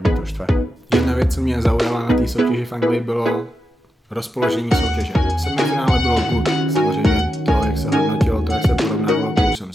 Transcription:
0.05 808-style bass G#1, synth stab B3 D#4 G#4 B4, kick
0.49 808-style bass G#1, synth stab B3 D#4 G#4 B4, kick
0.92 808-style bass D#2, synth stab B3 D#4 G#4 B4, snare
1.22 kick
1.65 kick
1.80 snare
2.09 808-style bass B1, synth stab B3 D#4 G#4 B4
2.38 synth stab B3 E4 G#4 B4
2.82 synth stab B3 E4 G#4 B4
3.26 synth stab B3 E4 G#4 B4
4.42 synth stab B3 E4 G#4 B4
4.71 808-style bass D#2, ambient pad D#3 C#4 F#4, synth stab C#4 D#4 F#4 A#4, violin section F#5, kick, closed hi-hat, crash
4.86 closed hi-hat
5.00 closed hi-hat
5.15 808-style bass E2, synth stab C#4 D#4 F#4 A#4, violin section G#5, kick
5.30 closed hi-hat
5.44 violin section F#5
5.59 synth stab C#4 D#4 F#4 A#4, violin section G#5, snare, closed hi-hat
5.88 808-style bass D#2, violin section F#5, kick, closed hi-hat
6.17 snare, closed hi-hat
6.32 808-style bass C#2
6.46 violin section F#5, snare, closed hi-hat
6.75 synth stab C#4 D#4 F#4 A#4, violin section G#5, closed hi-hat
7.04 808-style bass D#2, synth stab C#4 D#4 F#4 A#4, violin section F#5, kick, closed hi-hat
7.19 closed hi-hat
7.33 closed hi-hat
7.48 808-style bass C#2, synth stab C#4 D#4 F#4 A#4, violin section G#5, kick
7.62 closed hi-hat
7.92 synth stab C#4 D#4 F#4 A#4, violin section G#5, closed hi-hat
8.21 808-style bass D#2, kick, closed hi-hat
8.50 violin section F#5, closed hi-hat
8.64 808-style bass D#2, kick
8.79 snare, closed hi-hat
9.08 synth stab C#4 D#4 F#4 A#4, violin section F#5, closed hi-hat
9.37 808-style bass G#1, ambient pad D#3 B3 G#4, synth stab B3 D#4 G#4 B4, violin section F#5, kick, closed hi-hat
9.52 closed hi-hat

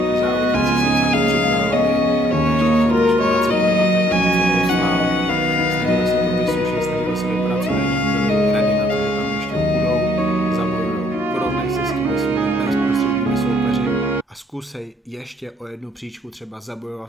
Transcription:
Already playing: felt piano B1 F#3 F#4 B4 D#5, string section D#3 B4 D#5, cello B3, viola D#4, violin D#5
0.23 viola F#4, felt piano B4
0.53 felt piano C#2, string section F3 G#4 C#5, viola F4, violin G#5
0.84 felt piano C#4, viola D#4
1.13 cello A#3, felt piano G#4, violin F5
1.43 cello G#3, felt piano F5
1.72 cello B3, viola C#4, felt piano C#5, violin D#5
2.03 felt piano G#4
2.31 felt piano D#2, string section D#3 A#4 D#5, cello A#3, viola C#4, violin C#5
2.61 felt piano A#3, viola D#4
2.90 cello G#3, viola F4, felt piano F#4, violin A#4
3.20 violin C#5, felt piano D#5
3.50 cello F#3, viola D#4, felt piano A#4, violin D#5
3.80 felt piano F#4
4.11 felt piano B1, cello F3, string section B3, viola C#4, violin G#5
4.41 felt piano B3
4.69 felt piano D#4, violin F#5
5.00 felt piano D#5
5.28 cello D#3, viola B3, felt piano B4, violin F5
5.59 felt piano D#4
5.87 felt piano B1, cello F#3, violin D#5
6.17 cello F3, felt piano B3
6.47 cello D#3, viola D#4, felt piano D#4, violin B4
6.76 violin A#4, felt piano D#5
7.06 cello F#3, viola D#4, violin B4, felt piano B4
7.38 felt piano D#4
7.68 felt piano C#2, cello G#3, string section G#3 G#4 C#5, viola C#4, violin F5
8.00 felt piano G#3, viola C#4
8.29 cello G#3, viola D#4, felt piano G#4, violin D#5
8.61 felt piano C#5
8.90 viola C#4, felt piano G#4, violin F5
9.23 felt piano C#4
9.52 felt piano D#2, string section F#3 A#3 D#5, cello F#3, viola D#4, violin D#5
9.86 felt piano F#3
10.18 felt piano D#4, violin C#5
10.51 felt piano A#4
10.82 felt piano F#4
11.14 felt piano D#4, cello F4
11.45 felt piano C#2, string section G#3 C#5 F5, violin G#4
11.60 violin F4, cello F#4
11.76 cello F4, violin G#4
11.91 cello C#4, violin F4
12.05 felt piano G#3 C#4 F4, cello D#4, violin G#4, viola A#4
12.23 violin F4
12.37 viola G#4, violin G#4
12.53 violin F4
12.66 felt piano G#3 C#4 F4, cello C#4, viola F#4, violin G#4
12.81 violin F4
12.95 viola F4, violin G#4
13.10 violin F4
13.25 felt piano C#2, cello B3, viola G#4, violin G#4
13.41 violin F4
13.56 violin G#4
13.71 violin F4
13.86 felt piano G#3 C#4 F4, cello C#4, violin G#4, viola A#4
14.02 violin F4
14.17 violin G#4

